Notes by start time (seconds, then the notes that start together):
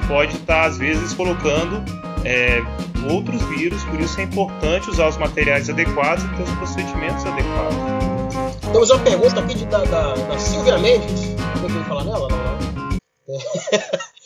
0.01 G#1 D#3 F3 G#3 C4 F#4, kick, closed hi-hat, high conga, claves, shekere
0.17 A#3 D#4 G#4 C5, muted clean electric guitar stroke
0.32 D#3, muted clean electric guitar stroke, snare, closed hi-hat, shekere
0.48 F2 G#3 C4 F#4, kick, snare, shekere
0.62 F#4, muted clean electric guitar stroke, closed hi-hat, high conga, claves, shekere
0.79 A#3 D#4 G#4 C5, high conga
0.93 G#2 D#3 G#3 F#4, kick, snare, open hi-hat, claves, shekere
1.09 muted clean electric guitar stroke, snare, shekere
1.24 G#1 D#3 F#3 G#3 C4 F#4, closed hi-hat, high conga, shekere
1.41 A#3 D#4 G#4 C5, muted clean electric guitar stroke, snare, high conga, claves
1.56 D#3 F3 G#3 C4 F#4 G#5, snare, closed hi-hat, high conga, shekere
1.70 C2 F#5, shekere
1.87 D#3 D#5, muted clean electric guitar stroke, closed hi-hat, high conga, claves, shekere
2.02 A#3 D#4 G#4 C5, muted fingered electric bass stroke, muted clean electric guitar stroke, snare, high conga
2.17 G#1 D#3 C5, muted clean electric guitar stroke, kick, closed hi-hat, high conga, shekere
2.33 G#3 C4 F#4, shekere
2.47 C#2 D#3 G#3 C4 F4, kick, closed hi-hat, high conga, claves, shekere
2.64 A#3 D#4 G#4 C5, muted clean electric guitar stroke
2.79 F3, muted clean electric guitar stroke, snare, closed hi-hat, shekere
2.94 A#2 C4 F4, kick, snare, shekere
3.08 F#3, muted clean electric guitar stroke, closed hi-hat, high conga, claves, shekere
3.26 A#3 D#4 G#4 C5, high conga
3.40 C#3 F3 G#3 C4 F4, kick, open hi-hat, claves, shekere
3.55 muted clean electric guitar stroke, snare, closed hi-hat, shekere
3.70 C#2 D#3 G#3 C4 F4, closed hi-hat, high conga, shekere
3.86 A#3 D#4 G#4 A#4, muted clean electric guitar stroke, high conga, claves
4.00 G#3 C4 F4, snare, closed hi-hat, high conga, shekere
4.17 F2, closed hi-hat, shekere
4.31 F#3, muted clean electric guitar stroke, closed hi-hat, high conga, claves, shekere
4.48 A#3 D#4 G#4 C5, muted fingered electric bass stroke, muted clean electric guitar stroke
4.62 C#2 G#3, muted clean electric guitar stroke, kick, closed hi-hat, high conga, shekere
4.78 C4 F4, shekere
4.93 C#2 F3 G#3 C4 F4, kick, snare, closed hi-hat, high conga, claves, shekere
5.09 A#3 D#4 G#4 C5, muted clean electric guitar stroke
5.23 D#3, muted clean electric guitar stroke, kick, snare, closed hi-hat, shekere
5.39 A#2 C4 F4, kick, snare, shekere
5.54 F3, muted clean electric guitar stroke, closed hi-hat, high conga, claves, shekere
5.70 A#3 D#4 G#4 C5, high conga
5.84 C#3 G#3 C4 F4, kick, closed hi-hat, claves, shekere
6.00 muted clean electric guitar stroke, snare, shekere
6.15 C#2 F#3 G#3 C4 F4, snare, closed hi-hat, high conga, shekere
6.32 A#3 D#4 G#4 C5, muted clean electric guitar stroke, high conga, claves
6.45 C#3 F3 G#3 C4 C#4 F4, snare, closed hi-hat, high conga, shekere
6.50 C#3
6.63 F2, shekere
6.77 D#3, muted clean electric guitar stroke, closed hi-hat, high conga, claves, shekere
6.93 A#3 D#4 G#4 C5, muted clean electric guitar stroke, muted fingered electric bass stroke, kick
7.07 C#2 D#3, muted clean electric guitar stroke, closed hi-hat, low conga, shekere
7.24 C4 F4, snare, low conga, shekere
7.38 G#1 D#3 G#3 A#3 C4 D#4 G#4 C5, muted clean electric guitar stroke, kick, crash, claves, shekere
7.44 D#3
7.56 kick, snare, closed hi-hat
7.70 C3 F3 C4, muted clean electric guitar stroke, snare, closed hi-hat, high conga, shekere
7.77 C3
7.86 G#2 G#3 C4 F#4, shekere
7.99 F#3, muted clean electric guitar stroke, kick, closed hi-hat, high conga, claves, shekere
8.17 G#1, muted clean electric guitar stroke, snare
8.31 C3 F3 C4, open hi-hat, high conga, low conga, claves, shekere
8.36 C3
8.47 muted clean electric guitar stroke, snare, closed hi-hat, shekere
8.61 F#1 G#2 D#3 A#3 D#4 G#4 C5, closed hi-hat, shekere
8.66 G#2 G#3
8.79 muted clean electric guitar stroke, closed hi-hat, claves
8.92 G#1 A#2 D#3 F3 G#3 A#3 C4 D#4 F#4 G#4 C5, snare, closed hi-hat, shekere
8.97 A#2 A#3
9.09 muted clean electric guitar stroke, snare, closed hi-hat, high conga, shekere
9.23 D#3 F#3 G#3 C4 F#4, muted fingered electric bass stroke, closed hi-hat, claves, shekere
9.39 G#1, closed hi-hat, high conga
9.54 G#2 G#3, muted clean electric guitar stroke, closed hi-hat, high conga, low conga, shekere
9.70 F#1 A#3 D#4 G#4 C5, muted clean electric guitar stroke, shekere
9.84 G#1 D#3 F3 G#3 C4 F#4, kick, closed hi-hat, claves, shekere
10.01 kick
10.14 D#3 G#4 C5, muted clean electric guitar stroke, snare, closed hi-hat, high conga, shekere
10.31 C2 G#3 A#3 C4 D#4 F#4 G#4 C5, snare, low conga, shekere
10.45 F#3, muted clean electric guitar stroke, kick, closed hi-hat, claves, shekere
10.61 C2 A#3 D#4 G#4 C5, muted clean electric guitar stroke, closed hi-hat
10.76 G#3, snare, open hi-hat, high conga, low conga, claves, shekere
10.93 muted clean electric guitar stroke, snare, closed hi-hat, shekere
11.07 G#1 F#3, snare, closed hi-hat, shekere
11.23 muted clean electric guitar stroke, closed hi-hat, claves
11.37 D#3 F3 G#3 A#3 C4 D#4 F#4 G#4 C5, snare, closed hi-hat, shekere
11.54 muted clean electric guitar stroke, snare, high conga, shekere
11.67 G#2 D#3 G#3 C4 F#4, closed hi-hat, claves, shekere
11.86 high conga
11.98 G#1 D#3, muted clean electric guitar stroke, closed hi-hat, high conga, low conga, shekere
12.15 muted clean electric guitar stroke, closed hi-hat, shekere
12.29 C#2 D#3 G#3 A#3 C4 D#4 F4 G#4 C5, kick, closed hi-hat, claves, shekere
12.46 kick, closed hi-hat
12.59 F3, muted clean electric guitar stroke, snare, closed hi-hat, high conga, shekere
12.76 C#3 C4 F4, low conga, shekere
12.90 F#3, muted clean electric guitar stroke, kick, closed hi-hat, high conga, claves, shekere